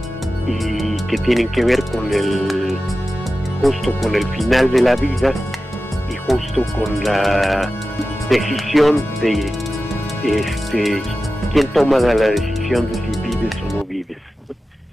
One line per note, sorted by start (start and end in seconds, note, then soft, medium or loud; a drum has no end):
0.00 0.27 G#2 medium
0.00 0.27 E3 loud
0.00 0.27 G#3 medium
0.00 0.19 E4 medium
0.00 0.19 G#4 medium
0.00 0.18 C#5 medium
0.00 13.82 F#6 medium
0.00 closed hi-hat soft
0.00 shaker soft
0.22 0.70 F#1 medium
0.22 0.59 F#2 medium
0.22 6.27 F#3 medium
0.22 6.27 F#4 medium
0.22 6.27 A4 medium
0.22 13.82 C#5 medium
0.22 kick loud
0.22 closed hi-hat medium
0.22 shaker soft
0.42 2.48 C#3 medium
0.60 1.16 F#2 medium
0.60 kick medium
0.60 closed hi-hat soft
0.60 shaker medium
0.79 1.05 F#1 medium
0.79 closed hi-hat soft
0.79 low conga medium
0.98 2.55 F#3 medium
0.98 closed hi-hat medium
0.98 shaker soft
1.17 1.30 E1 medium
1.17 1.72 F#2 medium
1.17 closed hi-hat soft
1.36 2.02 F#1 medium
1.36 4.40 A3 medium
1.36 finger snap medium
1.36 kick loud
1.36 shaker medium
1.55 closed hi-hat soft
1.55 shaker soft
1.61 closed hi-hat soft
1.68 closed hi-hat soft
1.73 2.10 F#2 medium
1.73 closed hi-hat medium
1.73 shaker soft
1.81 closed hi-hat soft
1.87 closed hi-hat soft
1.93 4.82 C#4 medium
1.93 closed hi-hat soft
2.12 2.67 F#2 medium
2.12 2.89 F#2 medium
2.12 shaker medium
2.17 shaker medium
2.22 shaker soft
2.27 shaker soft
2.31 low conga medium
2.31 shaker soft
2.36 shaker soft
2.40 shaker soft
2.46 3.43 C#3 medium
2.46 shaker soft
2.50 finger snap medium
2.50 closed hi-hat medium
2.50 shaker soft
2.69 3.25 F#2 medium
2.69 closed hi-hat soft
2.88 3.13 F#1 medium
2.88 3.50 F#3 loud
2.88 shaker medium
3.08 closed hi-hat soft
3.08 shaker soft
3.26 3.73 F#1 medium
3.26 3.62 F#2 medium
3.26 kick loud
3.26 closed hi-hat medium
3.26 shaker soft
3.45 5.72 C#3 medium
3.45 closed hi-hat soft
3.63 4.19 F#2 medium
3.63 shaker medium
3.82 4.08 F#1 medium
3.82 closed hi-hat soft
3.82 low conga medium
3.82 shaker soft
4.01 5.78 F#3 medium
4.01 closed hi-hat medium
4.01 shaker soft
4.21 4.34 E1 medium
4.21 4.77 F#2 medium
4.21 closed hi-hat soft
4.40 4.87 F#1 medium
4.40 6.36 A3 medium
4.40 kick loud
4.40 shaker medium
4.59 closed hi-hat soft
4.59 shaker soft
4.78 5.53 F#2 medium
4.78 closed hi-hat medium
4.78 shaker soft
4.97 5.23 F#1 medium
4.97 7.87 C#4 medium
4.97 closed hi-hat soft
5.16 7.59 F#4 medium
5.16 kick medium
5.16 shaker medium
5.35 5.83 F#1 medium
5.35 low conga medium
5.35 shaker soft
5.39 shaker soft
5.42 shaker soft
5.46 shaker soft
5.48 shaker soft
5.51 5.91 F#2 medium
5.51 finger snap medium
5.51 closed hi-hat medium
5.51 shaker soft
5.54 shaker soft
5.73 6.35 C#3 medium
5.73 closed hi-hat soft
5.73 low conga medium
5.92 6.05 F#1 medium
5.92 6.35 F#2 medium
5.92 kick loud
5.92 shaker medium
6.11 closed hi-hat soft
6.11 shaker soft
6.30 6.77 A1 loud
6.30 6.54 G#2 medium
6.30 12.34 E4 medium
6.30 12.34 G#4 medium
6.30 kick loud
6.30 closed hi-hat medium
6.30 shaker soft
6.48 6.73 C#3 medium
6.48 closed hi-hat soft
6.67 7.25 G#2 medium
6.67 kick medium
6.67 shaker medium
6.86 7.13 A1 medium
6.86 closed hi-hat soft
6.86 low conga medium
6.95 shaker soft
7.05 8.63 E3 medium
7.05 closed hi-hat medium
7.05 shaker soft
7.24 7.38 E1 medium
7.24 7.82 G#2 medium
7.24 closed hi-hat soft
7.44 8.10 A1 medium
7.44 8.19 G#3 medium
7.44 finger snap medium
7.44 kick medium
7.44 shaker medium
7.63 closed hi-hat soft
7.63 shaker soft
7.82 8.63 G#2 medium
7.82 closed hi-hat medium
7.82 shaker soft
8.01 8.27 A3 medium
8.01 closed hi-hat soft
8.20 8.98 A2 medium
8.20 10.47 G#3 medium
8.20 shaker medium
8.40 low conga medium
8.40 shaker soft
8.59 8.82 C#3 medium
8.59 finger snap medium
8.59 closed hi-hat medium
8.59 shaker soft
8.77 9.33 G#2 medium
8.77 closed hi-hat soft
8.96 9.22 A1 loud
8.96 9.58 E3 medium
8.96 shaker medium
9.16 closed hi-hat soft
9.16 shaker soft
9.34 9.81 A1 medium
9.34 9.58 G#2 medium
9.34 kick loud
9.34 closed hi-hat soft
9.34 shaker soft
9.42 closed hi-hat soft
9.47 closed hi-hat soft
9.53 9.77 C#3 medium
9.53 closed hi-hat soft
9.60 closed hi-hat soft
9.66 closed hi-hat soft
9.72 10.28 G#2 medium
9.72 shaker medium
9.91 10.17 A1 medium
9.91 closed hi-hat soft
9.91 low conga medium
10.10 11.67 E3 medium
10.10 closed hi-hat medium
10.10 shaker soft
10.29 10.42 E1 medium
10.29 10.85 G#2 medium
10.29 closed hi-hat soft
10.33 closed hi-hat soft
10.38 closed hi-hat soft
10.43 closed hi-hat soft
10.47 10.95 A1 medium
10.47 12.43 G#3 medium
10.47 kick medium
10.47 closed hi-hat soft
10.47 shaker soft
10.51 closed hi-hat soft
10.51 shaker soft
10.54 closed hi-hat soft
10.54 shaker soft
10.57 shaker soft
10.61 closed hi-hat soft
10.61 shaker medium
10.64 closed hi-hat soft
10.64 shaker medium
10.86 11.23 G#2 medium
10.86 closed hi-hat medium
10.86 shaker soft
11.04 11.31 A1 medium
11.04 11.30 A3 medium
11.04 closed hi-hat soft
11.24 11.67 G#2 loud
11.24 kick medium
11.24 shaker medium
11.43 11.56 E1 medium
11.43 low conga medium
11.43 shaker soft
11.61 11.86 C#3 medium
11.61 finger snap medium
11.61 closed hi-hat medium
11.61 shaker soft
11.80 12.43 G#2 medium
11.80 closed hi-hat soft
11.80 low conga medium
11.99 12.43 E3 loud
11.99 kick loud
11.99 shaker medium
12.18 closed hi-hat soft
12.18 shaker soft
12.37 12.84 F#1 medium
12.37 12.74 F#2 medium
12.37 13.82 F#3 medium
12.37 13.82 F#4 medium
12.37 13.82 A4 medium
12.37 kick loud
12.37 closed hi-hat medium
12.37 shaker soft
12.56 13.82 C#3 medium
12.56 closed hi-hat soft
12.75 13.32 F#2 medium
12.75 kick soft
12.75 shaker medium
12.93 13.19 F#1 medium
12.93 closed hi-hat soft
12.93 low conga medium
12.93 shaker soft
13.14 13.82 F#3 medium
13.14 closed hi-hat medium
13.14 shaker soft
13.32 13.45 E1 medium
13.32 13.82 F#2 medium
13.32 closed hi-hat soft
13.51 13.82 F#1 medium
13.51 13.82 A3 medium
13.51 finger snap medium
13.51 kick medium
13.51 shaker medium
13.70 closed hi-hat soft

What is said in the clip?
y que tienen que ver con el justo con el final de la vida y justo con la decisión de este quién toma la decisión de si vives o no vives